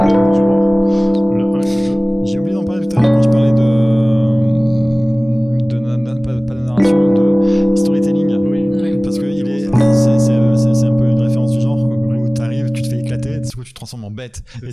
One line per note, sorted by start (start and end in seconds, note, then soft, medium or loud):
0.00 2.94 G3 medium
0.00 2.96 D4 medium
0.00 0.24 E5 medium
0.00 0.24 A5 medium
0.06 2.97 E4 medium
0.06 0.13 A#4 medium
0.15 3.01 B4 medium
2.97 6.33 B2 medium
2.97 6.34 A3 medium
3.02 6.35 D4 medium
3.02 6.36 C#5 medium
6.78 9.71 G3 medium
6.78 9.72 D4 medium
6.82 9.73 E4 medium
6.82 9.74 B4 medium
9.73 13.09 B2 medium
9.73 13.10 A3 medium
9.78 13.11 D4 medium
9.78 13.12 C#5 medium